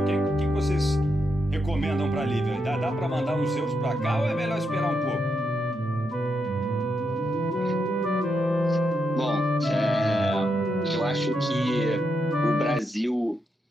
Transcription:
pipe organ
Already playing: G2 G3 B3 D4 G4
0.28 D2 D3
1.05 G1 G2
1.83 G2 G4
2.20 A2
2.55 B2 A4
2.73 B4
2.90 C3 A4
3.10 C5
3.27 D3 B4
3.64 B2
3.98 A2 C5
4.04 D5
4.11 C5
4.32 E3
4.69 D3 D5
5.05 C3
5.40 B2
5.75 A2
6.12 B2 B4
6.47 G2
6.65 A2
6.82 B2
7.00 C3
7.18 D3
7.35 E3
7.53 F#3 B4
7.87 G3
8.04 F#3 D5
8.23 E3 C5
8.93 D3
9.28 D5
9.63 C3 E5
9.78 B2
9.98 A2
10.15 G2
10.34 G3 B4
10.67 F#3
10.84 E3
11.00 D3
11.34 C#3 C#5
11.51 B2
11.67 D3 B4
12.00 E3
12.33 D3 D5
12.68 C#3

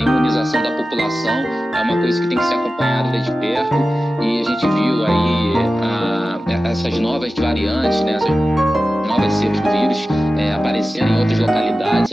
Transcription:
grand piano
0.06 D#3 G4 G5 D#6 G6
0.53 A#3 D#4 A#5 G6 A#6
0.98 E3 G4 C6 C7
1.27 A#5 G6 A#6
1.43 A#3 C#4 G4
1.73 A5 F6 A6
1.89 F3 A4
2.36 C4 D#4 F4 F5 C6 F6
2.80 C3 A5 F6 A6
3.26 C4 D#4 F4
3.55 A4 A5
3.71 D3 A#4 F5 A#5
4.17 A#3 D4 F4
4.46 F5 F6
4.62 D#3 G3 C4 D#4 D#5 C6 D#6
5.07 F2 F3 A3 D#4 C5 A5 C6
5.54 A#2 D4 A#4 F5 A#5
6.00 F3 A#3 D4
6.46 F2
6.92 F3 A#3 D4
7.37 D#2 D#3
7.83 G3 A#3 D#4 G4 D#5 G5
8.21 A#4 G5 A#5
8.28 D#2 D#3
8.57 C#5 C#6
8.74 G3 C#4 D#4 C5 C6
9.10 A#5
9.18 G#1 G#2 G#4 D#5 G#5
9.57 G5
9.65 G3 C4 D#4 G#4 D#5 G#5
10.10 D#2 D#3
10.56 G3 C4 D#4
11.01 A1 A2
11.47 A3 C4 D#4 F#4 D#5 F#5
11.85 G#4 F5 G#5
11.92 A#1 A#2

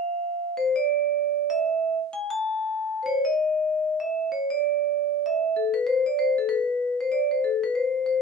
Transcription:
vibraphone
Already playing: F5
0.57 C5
0.76 D5
1.50 E5
2.13 G#5
2.30 A5
3.03 C5 C#5
3.25 D#5
4.00 E5
4.32 C#5
4.50 D5
5.26 E5
5.56 A4
5.74 B4
5.87 C5
6.06 D5
6.19 C5
6.38 A4
6.49 B4
7.01 C5
7.12 D5
7.31 C5
7.44 A4
7.63 B4
7.75 C5
8.06 C5

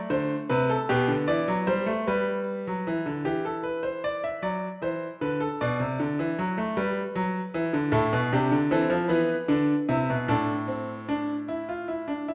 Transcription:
grand piano
Already playing: A3
0.10 D3 C5
0.50 C3 B4
0.70 A4
0.89 B2 B3 G4
1.08 D3
1.28 E3 D5
1.48 F#3
1.67 G3 C5
1.86 A3
2.07 G3 B4
2.67 F#3
2.87 E3
3.06 D3
3.25 E3 G4
3.45 A4
3.63 B4
3.83 C5
4.04 D5
4.24 E5
4.42 F#3 D5
4.82 E3 C5
5.21 D3 B4
5.40 A4
5.61 B2 D5
5.80 C3
6.00 D3
6.19 E3
6.39 F#3
6.58 A3
6.77 G3 B4
7.15 F#3
7.54 E3
7.73 D3
7.92 A2 E4 A4
8.13 B2
8.32 C3 D4 G4
8.51 D3
8.71 E3 C4 A4
8.90 F3
9.08 E3 B3 B4
9.48 D3 D4
9.89 C3 E4
10.10 B2
10.28 A2 D4 A4
10.68 C4
11.09 D4
11.48 E4
11.69 F4
11.88 E4
12.08 D4
12.28 E4

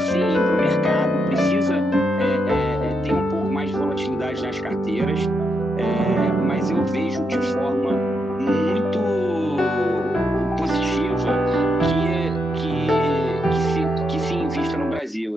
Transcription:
grand piano
Already playing: F#2 D5
0.08 F#3 C5
0.21 A4
0.35 A3 C4 B4
0.48 C5
0.59 D#3 D5
0.85 A3 C4 D#5
1.15 F#3
1.33 E5
1.38 F#2 D5
1.66 C4 D4
1.92 G2 C5
2.20 B3 D4 B4
2.49 D2 A4
2.80 C4 D#4
3.09 G2 A4
3.43 G3
3.74 B3 D4 G4
4.07 D3
4.38 B3 D4
4.70 G3
5.00 E2 G3
5.20 G4
5.39 E5
5.59 B4
5.80 A3 G4
5.89 G3
5.99 B2 F#3
6.08 G3
6.16 D4 E5
6.37 B4
6.58 G4
6.75 G2 C4
6.96 G4
7.15 E5
7.32 B3 B4
7.54 G4
7.72 G3
7.90 G3 E5
8.12 B4
8.29 G4
8.47 G2 B3
8.67 G4
8.85 D5
9.05 B4
9.23 G4
9.43 D3
9.58 F#4 D5
9.78 B4
9.97 G4
10.15 B1 E4
10.34 G4
10.52 G5
10.69 D4 B4
10.92 G4
11.10 B2
11.27 B3 G5
11.46 B4
11.54 D4
11.63 G4
11.80 E2 E4
11.99 G4
12.16 E5
12.35 B4
12.53 G4
12.70 B2
12.89 A4 E5
13.09 B4
13.27 G4
13.44 E2 G4
13.64 A4
13.83 E5
14.01 C#5
14.21 A4
14.40 E3
14.57 E4 E5
14.79 C#5

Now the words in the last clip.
sim ir para o mercado, precisa é, é, é, ter um pouco mais de volatilidade nas carteiras, é, mas eu vejo de forma muito positiva que, que, que, se, que se invista no Brasil.